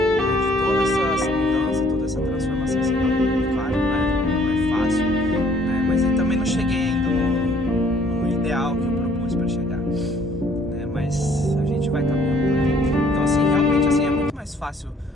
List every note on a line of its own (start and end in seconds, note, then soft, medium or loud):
0.00 0.18 G2 soft
0.00 0.18 G3 soft
0.00 0.19 D4 soft
0.00 0.19 F4 soft
0.00 0.20 A4 medium
0.16 0.65 C2 soft
0.16 1.23 G4 medium
0.67 1.13 G3 soft
0.67 1.13 C4 soft
0.67 1.13 D#4 soft
1.17 1.63 G3 soft
1.17 1.63 C4 soft
1.17 1.64 D#4 soft
1.21 1.69 D#4 medium
1.67 2.14 G3 soft
1.67 2.14 C4 soft
1.67 2.14 D#4 soft
2.17 2.67 D#2 soft
2.17 3.74 C4 medium
2.68 3.16 G3 soft
2.68 3.16 C4 soft
3.19 3.67 G3 soft
3.19 3.67 C4 soft
3.71 4.19 G3 soft
3.71 4.19 C4 soft
3.71 4.24 D4 medium
4.23 4.75 F2 soft
4.27 5.37 D#4 medium
4.76 5.27 F3 soft
4.76 5.27 A3 soft
4.76 5.27 C4 soft
5.32 5.84 F3 soft
5.32 5.84 A3 soft
5.32 5.84 C4 soft
5.36 6.49 C4 medium
5.88 6.42 F3 soft
5.88 6.43 A3 soft
5.88 6.43 C4 soft
6.47 7.05 A#1 soft
6.47 7.70 C4 medium
7.06 7.60 F3 soft
7.06 7.60 A#3 soft
7.06 7.61 D4 soft
7.66 8.17 F3 soft
7.66 8.17 A#3 soft
7.66 9.88 A#3 soft
7.66 8.17 D4 soft
8.22 8.72 F3 soft
8.22 8.73 A#3 soft
8.22 8.73 D4 soft
8.77 9.30 F2 soft
9.31 9.82 F3 soft
9.31 9.82 A#3 soft
9.31 9.83 D4 soft
9.86 10.38 F3 soft
9.86 10.38 A#3 soft
9.86 10.38 D4 soft
10.41 10.90 F3 soft
10.41 10.91 A#3 soft
10.41 10.91 D4 soft
10.95 14.30 G1 soft
11.19 11.59 D2 soft
11.44 11.84 G3 soft
11.69 12.08 A#3 soft
11.93 12.94 C4 medium
11.93 12.32 D4 soft
12.18 12.57 A#3 soft
12.43 12.82 G3 soft
12.69 13.07 D2 soft
12.92 13.32 G3 soft
12.92 14.30 D4 medium
13.17 13.56 D2 soft
13.42 13.81 G3 soft
13.67 14.06 A#3 soft
13.91 14.30 D4 soft
14.15 14.30 A#3 soft